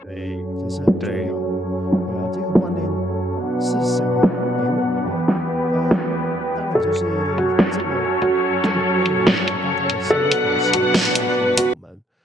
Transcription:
<<
  \new Staff \with { instrumentName = "Felt piano" } { \time 4/4 \key fis \phrygian \tempo 4 = 143 r1 | r1 | r1 | r1 |
a'4. fis'2 fis'8~ | fis'1 | a'4. fis'2 fis'8 | }
  \new Staff \with { instrumentName = "String section" } { \time 4/4 \key fis \phrygian << { <fis, cis' a' cis''>1~ | <fis, cis' a' cis''>1 | <b, d' b' fis''>1 | <e, b g' b'>1 |
<fis, cis' a' cis''>1~ | <fis, cis' a' cis''>1 | <b, d' b' fis''>1 | } \\ { fis1~ | fis1 | fis1 | e1 |
fis1~ | fis1~ | fis1 | } >> }
  \new DrumStaff \with { instrumentName = "Drums" } \drummode { \time 4/4 r4 r4 sn4 r4 | r8 sn8 r4 sn4 r4 | r4 r4 sn4 r4 | r8 sn8 r4 sn4 r4 |
r8 hh8 r8 hh8 sn16 hh16 hh8 r8 hh8 | r8 <hh sn>8 r8 hh8 sn16 hh16 hh8 r8 hh8 | r8 hh8 r8 hh8 sn16 hh16 hh8 r8 hh8 | }
>>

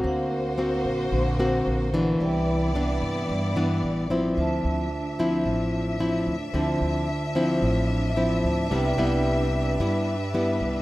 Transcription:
<<
  \new Staff \with { instrumentName = "Vibraphone" } { \time 4/4 \key d \dorian \tempo 4 = 111 << { r1 | r1 | r1 | r2. e''8 a''8 |
r1 | } \\ { <ais' c'' eis'' fis''>1 | <b' d'' e'' g''>1 | <f' c'' e'' a''>1 | <f' c'' e'' a''>1 |
<b' d'' e'' g''>1 | } >> }
  \new Staff \with { instrumentName = "String section" } { \time 4/4 \key d \dorian << { <ais c''>1 | <b d''>1 | <d' e''>1~ | <d' e''>1~ |
<d' e''>1 | } \\ { fis'1 | e'1 | r1 | r1 |
b'1 | } >> }
  \new Staff \with { instrumentName = "Nylon-string guitar" } { \time 4/4 \key d \dorian << { <bes c' fis'>4 <ais c' fis'>4. <ais c' fis'>4 <e b d'>8~ | <e b d'>4 <e b d'>4. <e b d'>4 <f c' e'>8~ | <f c' e'>4 r8 <f c' e'>4. <f c' e'>8 r8 | <f c' e'>4 r8 <f c' e'>4. <f c' e'>4 |
<g b e'>8 <g b e'>4. <g b e'>8 r8 <g b e'>4 | } \\ { d2 d2 | c2 g,2 | d2 a,2 | d2 a,2 |
c2 g,2 | } >> }
  \new Staff \with { instrumentName = "Upright bass" } { \clef bass \time 4/4 \key d \dorian d,4. ais,,8 ais,,4 ais,,4 | c,4. g,8 g,4 a,,4 | d,8 d,4. a,,4. d,8 | d,8 d,4. a,,4. d,8 |
c,8 c,4. g,4. c,8 | }
>>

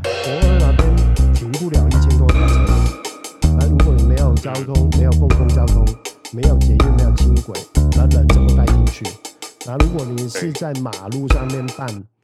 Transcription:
<<
  \new Staff \with { instrumentName = "Fingered electric bass" } { \clef bass \time 4/4 \key bes \mixolydian \tempo 4 = 80 r8 c,8 bes,,8 c,16 r8 d,16 d,8 c,8 bes,,16 r16 | r8 ees,8 c,8 d,16 r8 ees,16 ees,8 d,8 g,,16 r16 | r8 c,8 bes,,8 c,16 r8 d,16 d,8 c,8 bes,,16 r16 | r1 | }
  \new DrumStaff \with { instrumentName = "Drums" } \drummode { \time 4/4 cymc16 hh16 hh16 hh16 <hh bd ss>16 hh16 hh16 hh16 hh16 hh16 hh16 hh16 <hh bd ss>16 hh16 hho16 hh16 | hh16 hh16 hh16 hh16 <hh bd ss>16 hh16 hh16 hh16 hh16 hh16 hh16 hh16 <hh bd ss>16 hh16 hh16 hh16 | hh16 hh16 hh16 hh16 <hh bd ss>16 hh16 hh16 hh16 hh16 hh16 hh16 hh16 <hh bd ss>16 hh16 <hh ss>16 hh16 | hh16 hh16 hh16 hh16 <hh bd ss>16 hh16 hh16 hh16 hh16 hh16 hh16 hh16 <hh bd ss>16 hh16 hh16 hh16 | }
>>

